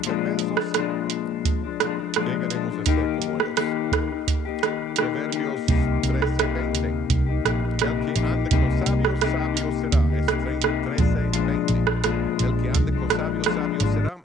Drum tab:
HH |x-x-x-x-x-x-x-x-|x-x-x-x-x-x-x-x-|x-x-x-x-x-x-x-x-|x-x-x-x-x-x-x-x-|
SD |---rr-----r-r---|---rr-r---r-r---|---rr-----r-r---|---rr-----r-r---|
BD |--------o-------|o-----o-o-------|o-------o-------|o-------o-----o-|

HH |x-x-x-x-x-x-x-x-|
SD |---rr-----r-r---|
BD |--------o-------|